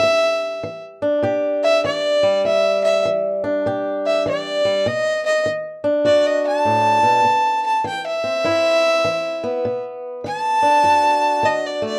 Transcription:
Already playing: G4 E5
0.03 E2
0.63 E3
1.02 D4
1.23 B2 G4
1.63 E5
1.84 E3 D5
2.23 G3
2.45 E2 E5
2.84 E5
3.05 E3
3.44 D4
3.66 B2 G4
4.06 E5
4.26 E3 D5
4.65 G3
4.86 B2 D#5
5.26 D#5
5.46 D#3
5.84 D4
6.05 F#2 F#4 D5
6.26 D#5
6.47 A5
6.65 A2
7.03 B2
7.25 C3
7.66 A5
7.84 E3 G5
8.07 E5
8.24 C4
8.44 G2 E4
9.04 E3
9.44 B3
9.65 B2
10.24 D#3 A5
10.62 D4
10.84 F#2 F#4
11.43 D#3 D#5
11.66 D5
11.82 A3 D5

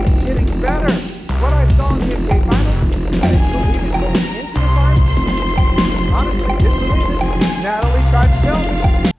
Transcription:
0.07 F1, kick, closed hi-hat, crash
0.27 F1, closed hi-hat
0.37 kick
0.47 closed hi-hat, crash
0.68 closed hi-hat, low woodblock
0.88 snare, closed hi-hat, crash
1.09 closed hi-hat
1.29 C2, closed hi-hat, crash
1.50 closed hi-hat
1.70 kick, closed hi-hat, crash
1.90 F1, closed hi-hat
2.01 snare
2.11 closed hi-hat, crash
2.31 kick, closed hi-hat, low woodblock
2.52 G#1, snare, closed hi-hat, crash
2.72 F1, closed hi-hat
2.82 F1, kick
2.92 closed hi-hat, crash
3.13 snare, closed hi-hat
3.23 F2, snare, low woodblock
3.33 F1 G#4 G#5, kick, closed hi-hat, crash
3.54 F1, closed hi-hat
3.64 kick
3.74 closed hi-hat, crash
3.94 A#4 A#5, closed hi-hat, low woodblock
4.15 snare, closed hi-hat, crash
4.35 closed hi-hat
4.56 C2 C5 C6, closed hi-hat, crash
4.76 closed hi-hat
4.96 kick, closed hi-hat, crash
5.17 F1, closed hi-hat
5.27 snare
5.37 closed hi-hat, crash
5.58 kick, closed hi-hat, low woodblock
5.78 F1, snare, closed hi-hat, crash
5.98 closed hi-hat
6.09 kick
6.19 G1, closed hi-hat, crash
6.39 closed hi-hat
6.50 low woodblock
6.60 F1 C5 C6, kick, closed hi-hat, crash
6.80 F1, closed hi-hat
6.90 kick
7.00 closed hi-hat, crash
7.21 G#4 G#5, closed hi-hat, low woodblock
7.41 snare, closed hi-hat, crash
7.62 closed hi-hat
7.82 C2 F4 F5, closed hi-hat, crash
8.02 closed hi-hat
8.23 kick, closed hi-hat, crash
8.43 F1, closed hi-hat
8.54 snare
8.64 closed hi-hat, crash
8.84 kick, closed hi-hat, low woodblock
9.05 snare, closed hi-hat, crash

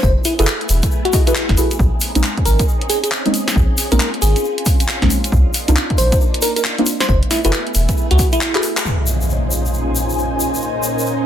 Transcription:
0.03 F#1 A3 B3 E4 G#4 C5, kick, shaker
0.25 E4, open hi-hat, shaker
0.39 F#1 E4 F#4 G#4 A4 B4, closed hi-hat, shaker
0.47 clap
0.61 closed hi-hat
0.69 E1, open hi-hat, shaker
0.82 kick, closed hi-hat, shaker
0.91 shaker
1.05 F#4, closed hi-hat
1.13 E4 F#4 G#4 A4 D#5, kick, open hi-hat, shaker
1.27 E4 F#4 G#4 A4 B4, closed hi-hat, shaker
1.35 clap, shaker
1.49 F#1, kick, snare, closed hi-hat
1.57 E4 F#4 G#4 A4 B4, open hi-hat, shaker
1.71 closed hi-hat, shaker
1.79 A#1 C4 C#4 D#4 G#4, kick, shaker
2.01 open hi-hat, shaker
2.15 A#1 G#3 A#3 C4 C#4 D#4, closed hi-hat, shaker
2.23 clap, shaker
2.37 kick, closed hi-hat
2.45 G#1 A#4, open hi-hat, shaker
2.59 kick, closed hi-hat, shaker
2.68 shaker
2.81 closed hi-hat
2.89 G#4, open hi-hat, shaker
3.03 G#4, closed hi-hat, shaker
3.12 clap, shaker
3.26 G#3 A#3 C4 C#4 D#4, closed hi-hat
3.34 open hi-hat, shaker
3.48 snare, closed hi-hat, shaker
3.56 A#1 F4, kick, shaker
3.78 open hi-hat, shaker
3.91 A#1 G#3 A#3 C4 C#4 D#4 A#4, closed hi-hat, shaker
4.00 clap, shaker
4.14 closed hi-hat
4.22 G#1 G#4, open hi-hat, shaker
4.36 closed hi-hat, shaker
4.44 shaker
4.58 closed hi-hat
4.66 kick, open hi-hat, shaker
4.80 closed hi-hat, shaker
4.88 clap, shaker
5.02 A#1 G#3 A#3 C4 C#4 D#4, kick, snare, closed hi-hat
5.10 open hi-hat, shaker
5.24 closed hi-hat, shaker
5.32 C2 A#3 D4 D#4, kick, shaker
5.54 open hi-hat, shaker
5.68 C2 A#3 C4 D4 D#4 F4, closed hi-hat, shaker
5.76 clap, shaker
5.90 kick, closed hi-hat
5.98 A#1 C5, open hi-hat, shaker
6.12 kick, closed hi-hat, shaker
6.21 shaker
6.34 closed hi-hat
6.42 A#4, open hi-hat, shaker
6.56 A#4, closed hi-hat, shaker
6.64 clap
6.78 A#3 C4 D4 D#4 F4, closed hi-hat
6.86 open hi-hat, shaker
7.00 C5, snare, closed hi-hat, shaker
7.08 F#1 A3 B3 E4 G#4 C5, kick, shaker
7.23 closed hi-hat
7.31 E4, snare, open hi-hat, shaker
7.44 F#1 E4 F#4 G#4 A4 B4, closed hi-hat, shaker
7.53 clap, shaker
7.67 closed hi-hat
7.75 E1, open hi-hat, shaker
7.89 kick, closed hi-hat, shaker
7.97 shaker
8.11 C#2 F#4, closed hi-hat
8.19 kick, open hi-hat, shaker
8.32 E4, closed hi-hat, shaker
8.41 clap, shaker
8.55 E4 F#4 G#4 A4 B4, clap, closed hi-hat
8.63 open hi-hat, shaker
8.77 clap, closed hi-hat, shaker
8.85 A#2 C#4 D#4 F4 G#4 C5, impact, shaker
8.92 A#4
9.05 G#5, shaker
9.21 shaker
9.30 shaker
9.51 shaker
9.65 D#5, shaker
9.73 C5, shaker
9.95 shaker
10.09 shaker
10.18 shaker
10.40 shaker
10.54 shaker
10.62 A#4, shaker
10.83 shaker
10.99 shaker
11.06 shaker

